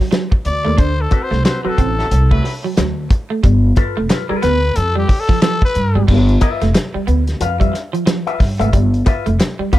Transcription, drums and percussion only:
0.12 snare, closed hi-hat
0.32 kick
0.45 closed hi-hat
0.78 kick, closed hi-hat
1.11 kick, closed hi-hat
1.32 snare
1.45 snare, clap, closed hi-hat
1.78 kick, closed hi-hat
1.99 snare
2.11 closed hi-hat
2.31 kick
2.44 snare, open hi-hat
2.77 snare, clap, closed hi-hat
3.10 kick, closed hi-hat
3.44 kick, closed hi-hat
3.76 kick, closed hi-hat
4.10 snare, clap, closed hi-hat
4.43 snare, closed hi-hat
4.76 closed hi-hat
5.09 kick, open hi-hat
5.29 kick, snare
5.42 snare, clap, closed hi-hat
5.62 kick
5.75 closed hi-hat
6.08 kick, crash
6.29 closed hi-hat
6.41 kick, clap, closed hi-hat
6.61 snare, closed hi-hat
6.75 snare, clap, closed hi-hat
7.08 closed hi-hat
7.27 snare, closed hi-hat
7.41 closed hi-hat
7.61 kick, closed hi-hat
7.74 snare, closed hi-hat
7.94 closed hi-hat
8.07 snare, clap, closed hi-hat
8.27 closed hi-hat
8.40 kick, snare, open hi-hat
8.61 closed hi-hat
8.73 kick, closed hi-hat
8.94 closed hi-hat
9.06 kick, clap, closed hi-hat
9.26 closed hi-hat
9.40 snare, clap, closed hi-hat
9.73 kick, snare, closed hi-hat

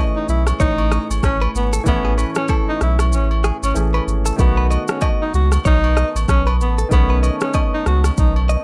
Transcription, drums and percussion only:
0.29 shaker
0.47 cross-stick, high agogo, shaker
0.60 kick, shaker
0.78 high agogo
0.92 cross-stick, shaker
1.11 high agogo, shaker
1.23 kick, cross-stick, low woodblock, shaker
1.42 high agogo
1.55 shaker
1.73 shaker
1.86 kick, high agogo, shaker
2.18 high agogo, shaker
2.35 cross-stick, shaker
2.48 kick, high agogo, low woodblock, shaker
2.81 cross-stick, shaker
2.99 cross-stick, high agogo, shaker
3.13 shaker
3.31 high agogo
3.44 cross-stick, shaker
3.63 high agogo, shaker
3.76 low woodblock, shaker
3.94 high agogo
4.08 shaker
4.26 shaker
4.39 kick, high agogo, shaker
4.71 high agogo, shaker
4.88 cross-stick, shaker
5.01 kick, high agogo, low woodblock, shaker
5.34 shaker
5.52 cross-stick, high agogo, shaker
5.65 kick, shaker
5.84 high agogo
5.97 cross-stick, shaker
6.16 high agogo, shaker
6.28 kick, cross-stick, low woodblock, shaker
6.47 high agogo
6.61 shaker
6.78 shaker
6.91 kick, high agogo, shaker
7.23 high agogo, shaker
7.41 cross-stick, shaker
7.54 kick, high agogo, low woodblock, shaker
7.86 cross-stick, shaker
8.04 cross-stick, high agogo, shaker
8.18 kick, shaker
8.36 high agogo
8.49 shaker

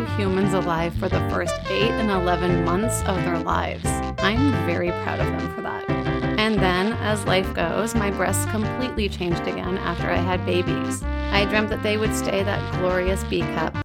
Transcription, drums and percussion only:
0.09 long guiro
0.27 low conga
0.43 high conga, short guiro
0.61 short guiro
0.79 long guiro
1.12 high conga, low conga, short guiro
1.29 short guiro
1.46 cowbell, long guiro
1.80 cowbell, high conga, short guiro
1.98 short guiro
2.15 cowbell, long guiro
2.48 cowbell, high conga, low timbale, short guiro
2.66 short guiro
2.83 cowbell, long guiro
3.17 cowbell, high conga, short guiro
3.35 short guiro
3.51 cowbell, long guiro
3.84 cowbell, high conga, low conga, low timbale, short guiro
4.03 short guiro
4.18 cowbell, long guiro
4.36 high conga
4.53 cowbell, high conga, short guiro
4.71 short guiro
4.87 cowbell, long guiro
5.20 cowbell, high conga, low timbale, short guiro
5.39 short guiro
5.89 high conga, high timbale, long guiro
6.06 high conga, high timbale, long guiro
6.23 high conga, high timbale, long guiro
6.57 high conga, high timbale, long guiro
6.92 long guiro
7.10 high conga
7.27 high conga, short guiro
7.44 short guiro
7.61 long guiro
7.95 high conga, short guiro
8.12 short guiro
8.30 long guiro
8.63 high conga, short guiro
8.81 short guiro
8.97 long guiro
9.30 high conga, short guiro
9.47 short guiro
9.64 long guiro
9.99 high conga, short guiro
10.16 short guiro
10.32 long guiro
10.67 high conga, short guiro
10.84 short guiro
11.02 long guiro
11.36 high conga, short guiro
11.55 short guiro
11.71 long guiro
12.04 high conga, short guiro
12.22 short guiro
12.38 high timbale, long guiro
12.55 high conga
12.72 high conga, high timbale, short guiro
12.89 high timbale, short guiro
13.06 high timbale, long guiro
13.41 high conga, high timbale, short guiro
13.57 high timbale, short guiro
13.74 high timbale, long guiro

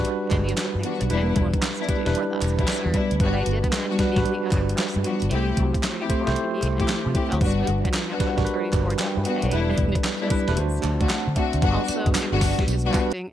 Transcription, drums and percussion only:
0.05 closed hi-hat
0.31 kick, clap, closed hi-hat
0.49 closed hi-hat
0.57 snare, clap, closed hi-hat
0.83 closed hi-hat
1.01 closed hi-hat
1.10 closed hi-hat
1.36 kick, closed hi-hat
1.54 kick, closed hi-hat
1.62 snare, clap, closed hi-hat
1.89 kick, closed hi-hat
2.06 snare, closed hi-hat
2.15 closed hi-hat
2.41 clap, closed hi-hat
2.59 kick, closed hi-hat
2.67 snare, clap, closed hi-hat
2.94 kick, closed hi-hat
3.11 closed hi-hat
3.20 kick, closed hi-hat
3.46 closed hi-hat
3.64 kick, closed hi-hat
3.72 snare, clap, closed hi-hat
3.99 kick, snare, closed hi-hat
4.16 kick, snare, closed hi-hat
4.26 closed hi-hat
4.51 kick, clap, closed hi-hat
4.69 closed hi-hat
4.78 snare, clap, closed hi-hat
5.04 closed hi-hat
5.22 closed hi-hat
5.31 closed hi-hat
5.57 kick, closed hi-hat
5.74 kick, closed hi-hat
5.83 snare, clap, closed hi-hat
6.10 kick, closed hi-hat
6.27 snare, closed hi-hat
6.36 closed hi-hat
6.62 clap, closed hi-hat
6.80 kick, closed hi-hat
6.88 snare, clap, closed hi-hat
7.15 kick, closed hi-hat
7.32 closed hi-hat
7.41 kick, closed hi-hat
7.67 closed hi-hat
7.85 kick, closed hi-hat
7.94 snare, clap, closed hi-hat
8.20 kick, snare, closed hi-hat
8.37 kick, snare, closed hi-hat
8.47 closed hi-hat
8.73 kick, clap, closed hi-hat
8.90 closed hi-hat
8.99 snare, clap, closed hi-hat
9.25 closed hi-hat
9.42 closed hi-hat
9.51 closed hi-hat
9.78 kick, closed hi-hat
9.95 kick, closed hi-hat
10.04 snare, clap, closed hi-hat
10.30 kick, closed hi-hat
10.48 snare, closed hi-hat
10.57 closed hi-hat
10.83 clap, closed hi-hat
11.01 kick, closed hi-hat
11.09 snare, clap, closed hi-hat
11.36 kick, closed hi-hat
11.53 closed hi-hat
11.62 kick, closed hi-hat
11.88 closed hi-hat, tambourine
12.06 kick, closed hi-hat
12.15 snare, clap, closed hi-hat, tambourine
12.41 kick, snare, open hi-hat, tambourine
12.59 kick, snare, closed hi-hat
12.68 closed hi-hat, tambourine
12.94 kick, clap, closed hi-hat, tambourine

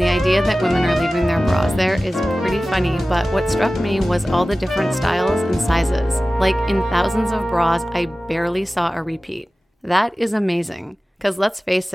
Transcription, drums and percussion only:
0.08 ride
0.19 ride
0.45 hi-hat pedal, ride
0.60 ride
0.71 ride
0.96 hi-hat pedal, ride
1.11 ride
1.22 floor tom
1.37 floor tom
1.47 snare, hi-hat pedal
1.62 kick, crash
1.87 snare
1.97 hi-hat pedal, ride
2.12 ride
2.23 ride
2.48 hi-hat pedal, ride
2.63 snare, ride
2.74 ride
2.99 hi-hat pedal, ride
3.14 ride
3.25 ride
3.50 hi-hat pedal, ride
3.65 ride
3.75 ride
4.01 hi-hat pedal, ride
4.27 ride
4.51 hi-hat pedal, ride
4.66 ride
4.77 ride
5.02 hi-hat pedal, ride
5.27 ride
5.53 hi-hat pedal, ride
5.68 kick, crash

